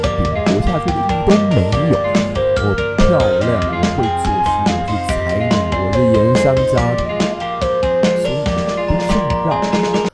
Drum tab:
CC |----------------|--------------x-|----------------|----------------|
RD |x-x-x-x-x-x-x-x-|x-x-x-x-x-x-x---|x-x-x-x-x-x-x-x-|x-x-x-x-x-x-x-x-|
HH |p-------------o-|p---------------|p-------------o-|p-------------o-|
SD |----o-o-----o---|----o-------o---|----o-o-----o---|----o-------o---|
BD |o-o-----o-o-----|o-----o-o-o---o-|--o-----o-o-----|o-----o-o-o---o-|

CC |----------------|----------------|
RD |x-x-x-x-x-x-x-x-|----------------|
HH |p-------------o-|----------------|
SD |----o-------o---|ooo--oo----ooooo|
BD |o-o-----o-o-----|o-------o-------|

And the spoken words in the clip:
点活下去的意义都没有。我漂亮，我会作诗，我是才女，我是盐商家庭，所以呢，不重要。